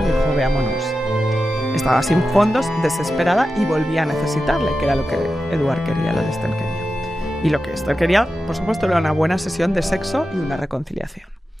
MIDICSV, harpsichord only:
0, 0, Header, 1, 2, 480
1, 0, Start_track
1, 0, Key_signature, 0, "minor"
1, 0, Tempo, 1003344
1, 37, Time_signature, 3, 2, 24, 8
1, 2437, Tempo, 1050788
1, 4357, Tempo, 1022147
1, 4977, End_track
2, 0, Start_track
2, 0, Title_t, "Harpsichord"
2, 0, Program_c, 0, 6
2, 6, Note_on_c, 0, 60, 55
2, 11, Note_on_c, 0, 64, 56
2, 21, Note_on_c, 0, 69, 57
2, 25, Note_on_c, 0, 48, 67
2, 250, Note_off_c, 0, 48, 0
2, 272, Note_on_c, 0, 47, 61
2, 493, Note_off_c, 0, 47, 0
2, 509, Note_on_c, 0, 45, 67
2, 733, Note_off_c, 0, 45, 0
2, 753, Note_on_c, 0, 48, 66
2, 961, Note_off_c, 0, 60, 0
2, 963, Note_off_c, 0, 64, 0
2, 968, Note_off_c, 0, 69, 0
2, 976, Note_off_c, 0, 48, 0
2, 978, Note_on_c, 0, 62, 58
2, 984, Note_on_c, 0, 64, 52
2, 989, Note_on_c, 0, 68, 53
2, 999, Note_on_c, 0, 47, 57
2, 1218, Note_off_c, 0, 47, 0
2, 1237, Note_on_c, 0, 52, 67
2, 1450, Note_off_c, 0, 62, 0
2, 1452, Note_on_c, 0, 60, 51
2, 1453, Note_off_c, 0, 64, 0
2, 1455, Note_off_c, 0, 52, 0
2, 1456, Note_off_c, 0, 68, 0
2, 1459, Note_on_c, 0, 64, 57
2, 1467, Note_on_c, 0, 69, 50
2, 1475, Note_on_c, 0, 48, 54
2, 1693, Note_off_c, 0, 48, 0
2, 1708, Note_off_c, 0, 60, 0
2, 1714, Note_on_c, 0, 60, 61
2, 1929, Note_off_c, 0, 64, 0
2, 1933, Note_off_c, 0, 60, 0
2, 1933, Note_off_c, 0, 69, 0
2, 1935, Note_on_c, 0, 57, 52
2, 1941, Note_on_c, 0, 65, 55
2, 1951, Note_on_c, 0, 69, 50
2, 1957, Note_on_c, 0, 50, 62
2, 2177, Note_off_c, 0, 50, 0
2, 2197, Note_on_c, 0, 38, 58
2, 2415, Note_off_c, 0, 57, 0
2, 2418, Note_off_c, 0, 65, 0
2, 2420, Note_off_c, 0, 38, 0
2, 2422, Note_on_c, 0, 62, 51
2, 2423, Note_off_c, 0, 69, 0
2, 2429, Note_on_c, 0, 64, 45
2, 2438, Note_on_c, 0, 68, 43
2, 2446, Note_on_c, 0, 40, 59
2, 2660, Note_off_c, 0, 40, 0
2, 2682, Note_on_c, 0, 52, 47
2, 2893, Note_off_c, 0, 62, 0
2, 2896, Note_off_c, 0, 64, 0
2, 2900, Note_off_c, 0, 52, 0
2, 2900, Note_off_c, 0, 68, 0
2, 2907, Note_on_c, 0, 60, 49
2, 2913, Note_on_c, 0, 64, 44
2, 2922, Note_on_c, 0, 69, 47
2, 2928, Note_on_c, 0, 45, 52
2, 3144, Note_off_c, 0, 45, 0
2, 3164, Note_on_c, 0, 41, 49
2, 3383, Note_off_c, 0, 41, 0
2, 3406, Note_on_c, 0, 38, 52
2, 3625, Note_off_c, 0, 38, 0
2, 3645, Note_on_c, 0, 36, 48
2, 3864, Note_off_c, 0, 36, 0
2, 3883, Note_on_c, 0, 40, 46
2, 4103, Note_off_c, 0, 40, 0
2, 4127, Note_on_c, 0, 43, 50
2, 4336, Note_off_c, 0, 60, 0
2, 4339, Note_off_c, 0, 64, 0
2, 4343, Note_off_c, 0, 43, 0
2, 4343, Note_off_c, 0, 69, 0
2, 4362, Note_on_c, 0, 40, 37
2, 4582, Note_off_c, 0, 40, 0
2, 4602, Note_on_c, 0, 59, 32
2, 4604, Note_on_c, 0, 43, 39
2, 4606, Note_on_c, 0, 64, 35
2, 4609, Note_on_c, 0, 67, 35
2, 4773, Note_off_c, 0, 59, 0
2, 4822, Note_off_c, 0, 43, 0
2, 4847, Note_on_c, 0, 42, 45
2, 4948, Note_off_c, 0, 64, 0
2, 4950, Note_off_c, 0, 67, 0
2, 4977, Note_off_c, 0, 42, 0
2, 4977, End_track
0, 0, End_of_file